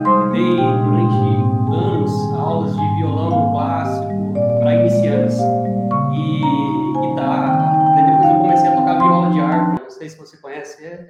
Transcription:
Already playing: C3 D#4
0.05 G3 C5 C6
0.31 A#3
0.58 A#2 G4 G5
0.84 G#3 D4
1.11 G#2 G4 G5
1.40 C4
1.67 D#3 G#4 G#5
1.74 G#4 G#5
1.81 G#4 G#5
1.87 G#4 G#5
1.94 G3 G#4 G#5
2.00 G#5
2.05 G#4 G#5
2.12 G#4 G#5
2.18 D#3 G#4 G#5
2.24 G#5
2.29 G#4 G#5
2.35 G#4 G#5
2.42 G#4 G#5
2.50 G3
2.78 G#2 G#5
3.05 C4
3.31 A#3 F5
3.59 C4
3.84 G4 D#5
4.10 G3
4.35 A#2 D5
4.42 D5
4.50 D5
4.57 A#3 D5
4.64 D5
4.71 D5
4.78 D5
4.86 G#3 D5
4.93 D5
5.01 D5
5.13 A#3 C5
5.39 G4 F5
5.66 G3
5.91 C#3 C#6
6.16 D#4
6.43 C#4 A#5
6.68 D#4
6.95 C5 G#5
7.21 C4
7.47 D#3 G5
7.54 G5
7.60 G5
7.67 G5
7.71 D#4 G5
7.80 G5
7.86 G5
7.93 C#4 G5
8.00 G5
8.07 G5
8.14 G5
8.23 D#4 F5
8.49 C5 G5
8.74 C4
9.00 F3 C6
9.26 D#4
9.52 D4 A5

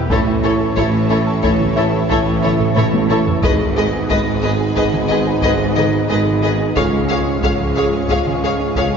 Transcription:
0.09 A1 A2 E3 A3 C#4 E4 A4 C#5, taiko
0.27 E4
0.43 E4 A4 C#5
0.60 A4
0.76 A1 A2 A3 E4 A4 C#5, taiko
0.94 C#4
1.10 C#4 E4 A4 C#5
1.27 A4
1.43 A1 A2 A3 E4 A4 C#5, taiko
1.60 E4, taiko mid
1.76 E4 A4 C#5
1.93 A4
2.10 A1 A2 A3 E4 A4 C#5, taiko
2.26 E4
2.43 E4 A4 C#5, taiko mid
2.60 A4, taiko low-mid
2.76 A1 A2 A3 E4 A4 C#5, taiko low-mid
2.94 taiko high
3.09 E4 A4 C#5, taiko low-mid
3.26 A4, taiko low
3.42 G#1 G#2 G#3 B3 D#4 G#4 B4 D#5, taiko
3.59 D#4
3.76 D#4 G#4 B4 D#5
3.93 G#4
4.09 G#1 G#2 G#3 G#4 B4 D#5, taiko
4.26 B3
4.43 B3 G#4 B4 D#5
4.61 G#4
4.76 G#1 G#2 G#3 G#4 B4 D#5, taiko
4.93 D#4, taiko mid
5.08 D#4 G#4 B4 D#5
5.27 G#4
5.42 G#1 G#2 G#3 G#4 B4 D#5, taiko
5.60 D#4
5.76 G#4 B4 D#5, taiko mid
5.94 G#4
6.09 G#1 G#2 G#3 G#4 B4 D#5
6.27 taiko mid
6.42 D#4 G#4 B4 D#5
6.60 G#4
6.75 C#2 G#2 C#3 G#3 C#4 F4 G#4 C#5 F5, taiko
6.93 G#3
7.10 G#3 G#4 C#5 F5
7.27 C#4
7.43 C#2 C#3 G#4 C#5 F5, taiko
7.60 F3
7.76 F3 G#4 C#5 F5
7.94 C#4
8.09 C#2 C#3 G#4 C#5 F5, taiko
8.26 G#3, taiko mid
8.43 G#3 G#4 C#5 F5
8.60 C#4
8.76 C#2 C#3 G#4 C#5 F5, taiko

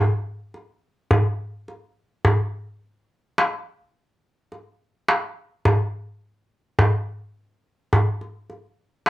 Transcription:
0.54 darbuka ka
1.11 darbuka dum
1.68 darbuka ka
2.25 darbuka dum
3.38 darbuka tek
4.52 darbuka ka
5.08 darbuka tek
5.65 darbuka dum
6.79 darbuka dum
7.93 darbuka dum
8.21 darbuka ka
8.50 darbuka ka

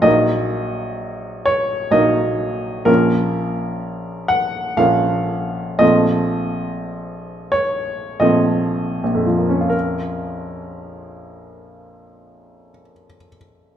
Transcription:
0.02 A#1 F#3 A#3 D#4 D#5
1.46 C#5
1.91 A#1 F#3 A#3 D#4 D#5
2.85 A#1 F3 A#3 C#4 A#4
4.28 F#5
4.77 A#1 F3 A#3 C#4 F5
5.79 A#1 F3 A3 C4 D#5
7.52 C#5
8.20 A#1 F3 A3 C4 D#5
9.04 A#1
9.15 F2
9.26 F3
9.38 A#3
9.49 C#4
9.61 F4
9.69 A#4

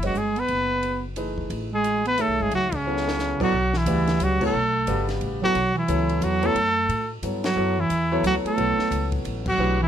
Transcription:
Already playing: F#1
0.03 F#3 G#3 C#4 F#4 B4 D#5, ride
0.15 G1 G#3 G#4, hi-hat pedal
0.36 B3 B4, ride
0.48 F#1, ride
0.83 ride
1.16 E3 A3 D#4 G#4 B4, hi-hat pedal, ride
1.38 kick
1.50 A1, ride
1.73 G#3 G#4
1.84 hi-hat pedal, ride
2.05 B3 B4, ride
2.18 D#3 A3 G#4 A4 C#5 E5, hi-hat pedal, ride
2.28 B1
2.40 G1 G#3 G#4
2.51 C#2 F#3 F#4, ride
2.72 C#3 C#4, kick, ride
2.87 F#3 B3 E4 A4 C#5
2.97 snare
3.08 snare
3.19 snare, hi-hat pedal
3.40 A#1 F#3 B3 E4 F#4 A4 D5, kick, crash
3.52 B1
3.74 E3 E4, snare
3.86 D2 C#3 G3 F#4 B4 D5, hi-hat pedal, ride
4.07 snare, ride
4.20 C#2 F#3 F#4, hi-hat pedal, ride
4.41 F#3 A3 B3 E4 A4 C#5, kick, crash
4.46 A4
4.54 B1
4.87 G1 C#3 G3 F#4 B4 D5, hi-hat pedal, ride
5.09 snare, ride
5.21 A1, ride
5.42 F#3 B3 E4 F#4 A4 C#5
5.55 B1, ride
5.75 E3 E4
5.88 C#2 F#3 B3 E4 A4 C#5, hi-hat pedal, ride
6.09 ride
6.21 E2 F#3 F#4, hi-hat pedal, ride
6.42 F#3 A3 B3 E4 A4 C#5, ride
6.55 F#2, ride
6.89 A2, ride
7.23 G2 F#3 B3 E4 A4 C#5, hi-hat pedal, ride
7.44 F#3 F#4, snare, ride
7.56 F#2 F#3 B3 E4 A4 C#5
7.78 E3 E4
7.90 E2, hi-hat pedal, ride
8.12 F#3 B3 E4 A4 C#5
8.23 D2 F#3 F#4, hi-hat pedal, ride
8.45 A3 A4, muted upright bass stroke, ride
8.57 B1 F#3 B3 E4 A4 C#5, ride
8.79 muted upright bass stroke, snare
8.91 C#2, hi-hat pedal, ride
9.12 kick, ride
9.25 A1, ride
9.46 F#3 F#4, kick, crash
9.58 B1 E3 A3 D4 G4 B4
9.80 E3 E4

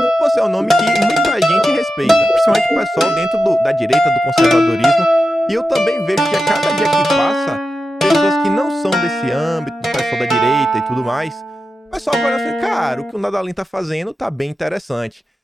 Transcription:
Already playing: E5
0.70 F5
0.79 F5
0.87 F5
0.95 F5
1.02 F5
1.10 F5
1.16 F5
1.25 F5
1.42 E5
1.64 D5
2.09 E5
2.55 F5
3.01 E5
3.93 F5
4.38 E4
4.44 D4
4.51 E4
4.84 F5
4.95 E5
5.75 D5
6.17 D4
6.25 D4
6.34 D4
6.39 D4
6.47 D4
6.55 D4
6.63 D4
6.70 D4
6.78 D4
6.85 D4
6.93 D4
7.05 D4
7.10 C#4
8.01 D4
8.10 E4
8.15 D4
8.92 A#3
9.84 A#3
9.94 C#4
9.99 A#3
10.30 A3
12.13 A#3

